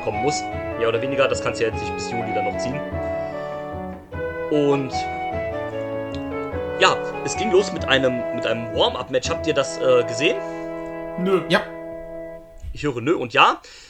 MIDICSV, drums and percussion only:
0, 0, Header, 1, 2, 480
1, 0, Start_track
1, 0, Tempo, 399467
1, 625, Time_signature, 3, 2, 24, 8
1, 7826, Tempo, 423729
1, 9266, Tempo, 473934
1, 10226, Tempo, 516796
1, 10706, Tempo, 531915
1, 14140, End_track
2, 0, Start_track
2, 0, Title_t, "Frame drum"
2, 145, Note_on_c, 9, 64, 57
2, 265, Note_off_c, 9, 64, 0
2, 382, Note_on_c, 9, 64, 59
2, 502, Note_off_c, 9, 64, 0
2, 631, Note_on_c, 9, 64, 81
2, 751, Note_off_c, 9, 64, 0
2, 1345, Note_on_c, 9, 64, 53
2, 1465, Note_off_c, 9, 64, 0
2, 1586, Note_on_c, 9, 64, 55
2, 1706, Note_off_c, 9, 64, 0
2, 1824, Note_on_c, 9, 64, 63
2, 1944, Note_off_c, 9, 64, 0
2, 2066, Note_on_c, 9, 64, 83
2, 2186, Note_off_c, 9, 64, 0
2, 2782, Note_on_c, 9, 64, 57
2, 2902, Note_off_c, 9, 64, 0
2, 3024, Note_on_c, 9, 64, 56
2, 3144, Note_off_c, 9, 64, 0
2, 3258, Note_on_c, 9, 64, 55
2, 3378, Note_off_c, 9, 64, 0
2, 3505, Note_on_c, 9, 64, 83
2, 3625, Note_off_c, 9, 64, 0
2, 4232, Note_on_c, 9, 64, 53
2, 4352, Note_off_c, 9, 64, 0
2, 4469, Note_on_c, 9, 64, 52
2, 4589, Note_off_c, 9, 64, 0
2, 4720, Note_on_c, 9, 64, 58
2, 4840, Note_off_c, 9, 64, 0
2, 4960, Note_on_c, 9, 64, 70
2, 5080, Note_off_c, 9, 64, 0
2, 5679, Note_on_c, 9, 64, 50
2, 5799, Note_off_c, 9, 64, 0
2, 5924, Note_on_c, 9, 64, 61
2, 6044, Note_off_c, 9, 64, 0
2, 6162, Note_on_c, 9, 64, 60
2, 6282, Note_off_c, 9, 64, 0
2, 6399, Note_on_c, 9, 64, 79
2, 6519, Note_off_c, 9, 64, 0
2, 7119, Note_on_c, 9, 64, 52
2, 7239, Note_off_c, 9, 64, 0
2, 7358, Note_on_c, 9, 64, 55
2, 7478, Note_off_c, 9, 64, 0
2, 7591, Note_on_c, 9, 64, 57
2, 7711, Note_off_c, 9, 64, 0
2, 7832, Note_on_c, 9, 64, 76
2, 7946, Note_off_c, 9, 64, 0
2, 8522, Note_on_c, 9, 64, 56
2, 8635, Note_off_c, 9, 64, 0
2, 8774, Note_on_c, 9, 64, 57
2, 8887, Note_off_c, 9, 64, 0
2, 9025, Note_on_c, 9, 64, 58
2, 9138, Note_off_c, 9, 64, 0
2, 9265, Note_on_c, 9, 64, 77
2, 9366, Note_off_c, 9, 64, 0
2, 9980, Note_on_c, 9, 64, 51
2, 10081, Note_off_c, 9, 64, 0
2, 10231, Note_on_c, 9, 64, 61
2, 10324, Note_off_c, 9, 64, 0
2, 10463, Note_on_c, 9, 64, 59
2, 10556, Note_off_c, 9, 64, 0
2, 10704, Note_on_c, 9, 64, 78
2, 10795, Note_off_c, 9, 64, 0
2, 14140, End_track
0, 0, End_of_file